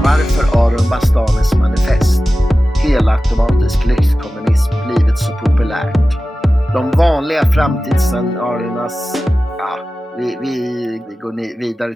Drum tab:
CC |x---------------|----------------|----------------|----------------|
HH |--o---o---o---o-|--o---o---o---o-|--o---o---o---o-|--o---o---o---o-|
SD |----------------|----------------|----------------|----------------|
T2 |------o---o----o|-------------o--|------o---o----o|------o------o--|
BD |o---o---o---o---|o---o---o---o---|o---o---o---o---|o---o---o---o---|

CC |----------------|----------------|
HH |----------------|----------------|
SD |----------o-----|----------------|
T2 |----------------|----------------|
BD |o----------o----|----------------|